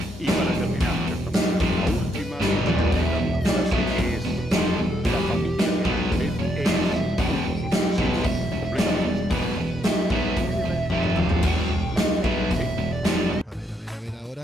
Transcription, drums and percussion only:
0.01 open hi-hat medium
0.27 snare loud
0.27 open hi-hat medium
0.54 open hi-hat medium
0.80 kick loud
0.80 open hi-hat medium
1.07 open hi-hat medium
1.33 snare loud
1.33 open hi-hat medium
1.60 kick loud
1.60 open hi-hat medium
1.87 kick medium
1.87 open hi-hat medium
2.13 open hi-hat medium
2.41 snare medium
2.53 high tom medium
2.66 mid tom medium
2.79 floor tom medium
2.92 kick loud
2.92 open hi-hat soft
3.44 snare loud
3.44 open hi-hat medium
3.72 kick medium
3.86 snare soft
3.98 kick medium
3.98 open hi-hat medium
4.50 snare loud
4.50 open hi-hat medium
5.04 kick loud
5.04 open hi-hat medium
5.58 snare loud
5.58 open hi-hat soft
5.85 kick loud
6.12 kick medium
6.12 open hi-hat medium
6.65 snare loud
6.65 open hi-hat soft
7.18 kick loud
7.18 open hi-hat medium
7.71 snare loud
7.71 open hi-hat medium
7.98 kick loud
8.12 snare soft
8.24 kick medium
8.24 open hi-hat medium
8.78 snare loud
8.78 open hi-hat medium
9.31 kick loud
9.31 open hi-hat medium
9.83 snare loud
9.83 open hi-hat medium
10.10 kick loud
10.36 kick medium
10.36 open hi-hat medium
10.90 kick medium
11.03 mid tom medium
11.16 mid tom medium
11.29 floor tom medium
11.43 kick loud
11.43 open hi-hat medium
11.43 crash medium
11.96 snare loud
11.96 open hi-hat soft
12.24 kick loud
12.51 kick medium
12.51 open hi-hat medium
13.04 snare loud
13.04 open hi-hat medium

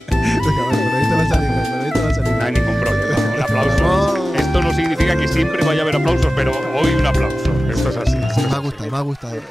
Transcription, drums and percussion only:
0.12 kick medium
0.12 ride medium
0.43 hi-hat pedal medium
0.43 ride medium
0.73 snare loud
0.73 ride medium
1.04 hi-hat pedal medium
1.04 ride medium
1.19 ride medium
1.34 kick medium
1.34 ride medium
1.65 hi-hat pedal medium
1.65 ride medium
1.80 snare soft
1.95 snare loud
1.95 ride medium
2.10 kick medium
2.25 hi-hat pedal medium
2.25 ride medium
2.40 ride medium
2.55 kick medium
2.55 ride medium
2.86 hi-hat pedal medium
2.86 ride medium
3.02 ride soft
3.17 snare loud
3.17 ride medium
3.47 hi-hat pedal medium
3.47 ride medium
3.63 ride medium
3.78 kick loud
3.78 ride medium
4.08 hi-hat pedal medium
4.08 ride medium
4.24 snare soft
4.39 snare loud
4.39 ride medium
4.54 kick medium
4.70 hi-hat pedal medium
4.70 ride medium
4.84 ride medium
5.00 kick medium
5.00 ride medium
5.31 hi-hat pedal medium
5.31 ride medium
5.61 snare loud
5.61 ride medium
5.92 hi-hat pedal medium
5.92 ride medium
6.08 ride medium
6.23 kick loud
6.23 ride medium
6.53 hi-hat pedal medium
6.53 ride medium
6.83 snare loud
6.83 ride medium
6.99 kick medium
6.99 snare soft
7.14 kick medium
7.14 hi-hat pedal medium
7.14 ride medium
7.30 ride medium
7.45 kick medium
7.45 high tom medium
7.77 snare medium
7.77 hi-hat pedal medium
8.07 kick medium
8.23 mid tom medium
8.37 snare medium
8.37 hi-hat pedal medium

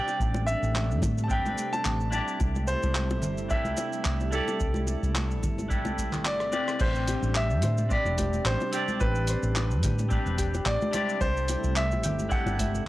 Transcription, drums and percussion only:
0.08 high bongo soft
0.08 cabasa soft
0.20 kick loud
0.20 cabasa soft
0.34 high bongo medium
0.34 high conga medium
0.34 cabasa soft
0.47 cabasa medium
0.63 cabasa soft
0.74 clap medium
0.74 high bongo soft
0.74 high conga medium
0.74 cabasa soft
0.91 cabasa soft
1.02 kick medium
1.02 high bongo medium
1.02 low conga medium
1.02 cabasa medium
1.18 high conga medium
1.18 cabasa soft
1.30 kick loud
1.30 cabasa soft
1.45 high bongo soft
1.45 high conga medium
1.45 cabasa soft
1.58 cabasa medium
1.73 high bongo medium
1.73 cabasa soft
1.85 clap medium
1.85 cabasa soft
2.00 cabasa soft
2.12 high bongo medium
2.12 cabasa medium
2.28 cabasa soft
2.40 kick loud
2.40 high bongo medium
2.40 cabasa soft
2.55 high conga medium
2.55 cabasa soft
2.67 cabasa medium
2.83 high bongo soft
2.83 cabasa soft
2.95 clap loud
2.95 high conga medium
2.95 cabasa soft
3.10 high bongo medium
3.10 cabasa soft
3.22 low conga medium
3.22 cabasa medium
3.37 cabasa soft
3.50 kick loud
3.50 high bongo soft
3.50 cabasa soft
3.65 high conga medium
3.65 cabasa soft
3.77 high bongo medium
3.77 cabasa medium
3.93 cabasa soft
4.05 clap medium
4.05 cabasa soft
4.20 high bongo medium
4.20 cabasa soft
4.32 cabasa medium
4.48 high bongo medium
4.48 cabasa soft
4.60 kick loud
4.60 cabasa soft
4.74 high conga medium
4.74 cabasa soft
4.87 high bongo medium
4.87 cabasa medium
5.03 cabasa soft
5.15 clap loud
5.15 high bongo medium
5.15 high conga medium
5.15 cabasa soft
5.31 cabasa soft
5.43 kick medium
5.43 low conga medium
5.43 cabasa medium
5.58 high bongo soft
5.58 high conga medium
5.58 cabasa soft
5.71 kick loud
5.71 cabasa soft
5.85 high bongo medium
5.85 high conga medium
5.85 cabasa soft
5.98 kick medium
5.98 cabasa medium
6.12 clap soft
6.12 low conga medium
6.12 cabasa soft
6.25 cross-stick medium
6.25 clap loud
6.25 high bongo medium
6.25 cabasa soft
6.40 cross-stick medium
6.40 cabasa soft
6.52 high bongo medium
6.52 cabasa medium
6.68 cross-stick medium
6.68 cabasa soft
6.80 kick loud
6.80 crash loud
6.80 cabasa soft
6.95 cabasa soft
7.08 closed hi-hat medium
7.08 high bongo medium
7.08 cabasa medium
7.23 cabasa soft
7.35 clap loud
7.35 cabasa soft
7.50 cabasa soft
7.62 closed hi-hat medium
7.62 high bongo medium
7.62 low conga medium
7.62 cabasa medium
7.78 high conga medium
7.78 cabasa soft
7.90 kick loud
7.90 cabasa soft
8.06 high bongo soft
8.06 cabasa soft
8.18 kick medium
8.18 closed hi-hat medium
8.18 high conga medium
8.18 cabasa medium
8.33 high conga medium
8.33 cabasa soft
8.45 clap loud
8.45 cabasa soft
8.60 high bongo medium
8.60 cabasa soft
8.73 closed hi-hat loud
8.73 cabasa medium
8.88 high conga medium
8.88 cabasa soft
9.00 kick loud
9.00 high bongo medium
9.00 cabasa soft
9.15 cabasa soft
9.27 closed hi-hat medium
9.27 cabasa medium
9.43 cabasa soft
9.55 clap loud
9.55 high bongo medium
9.55 cabasa soft
9.71 cabasa soft
9.83 kick loud
9.83 closed hi-hat medium
9.83 low conga medium
9.83 cabasa medium
9.98 high bongo medium
9.98 high conga medium
9.98 cabasa soft
10.10 kick loud
10.10 cabasa soft
10.26 cabasa soft
10.38 kick medium
10.38 closed hi-hat medium
10.38 cabasa medium
10.54 high bongo medium
10.54 cabasa soft
10.66 clap loud
10.66 cabasa soft
10.81 high conga medium
10.81 cabasa soft
10.93 closed hi-hat medium
10.93 high bongo medium
10.93 high conga medium
10.93 cabasa medium
11.09 cabasa soft
11.21 kick loud
11.21 cabasa soft
11.37 cabasa soft
11.48 closed hi-hat medium
11.48 high bongo medium
11.48 cabasa medium
11.64 cabasa soft
11.76 clap loud
11.76 cabasa soft
11.91 high bongo medium
11.91 cabasa soft
12.03 closed hi-hat medium
12.03 low conga medium
12.03 cabasa medium
12.19 high conga medium
12.19 cabasa soft
12.31 kick loud
12.31 cabasa soft
12.47 high bongo medium
12.47 cabasa soft
12.59 kick medium
12.59 closed hi-hat medium
12.59 high conga medium
12.59 cabasa medium
12.75 high conga medium
12.75 cabasa soft

